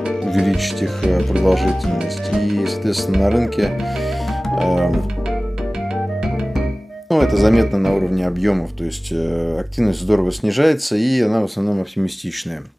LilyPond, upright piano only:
\new Staff \with { instrumentName = "Upright piano" } { \time 4/4 \key g \minor \tempo 4 = 184 <bes d' f' a'>8. r16 <bes d' f' a'>8. r16 <bes d' f' a'>4 r16 <bes d' f' a'>8 r16 | <bes d' ees' g'>8 r16 <bes d' ees' g'>8. r16 <bes d' ees' g'>8. r16 <bes d' ees' g'>8. r16 <bes d' ees' g'>16 | <bes d' f' a'>8. r16 <bes d' f' a'>8. r16 <bes d' f' a'>4 r16 <bes d' f' bes'>8 r16 | <bes d' ees' g'>8 r16 <bes d' ees' bes'>8. r16 <bes d' ees' g'>8. r16 <bes d' ees' g'>8. r16 <bes d' ees' g'>16 |
<bes d' f' a'>8. r16 <bes d' f' g'>8. r16 <bes d' f' a'>4 r16 <bes d' f' a'>8 r16 | <c' ees' g'>8 r4. <c' ees' g'>8 <c' ees' g'>8 <c' ees' g'>8 r8 | <bes d' f' a'>1~ | <bes d' f' a'>1 | }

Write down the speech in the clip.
увеличить их продолжительность. И, соответственно, на рынке ну, это заметно на уровне объемов, то есть активность здорово снижается, и она в основном оптимистичная.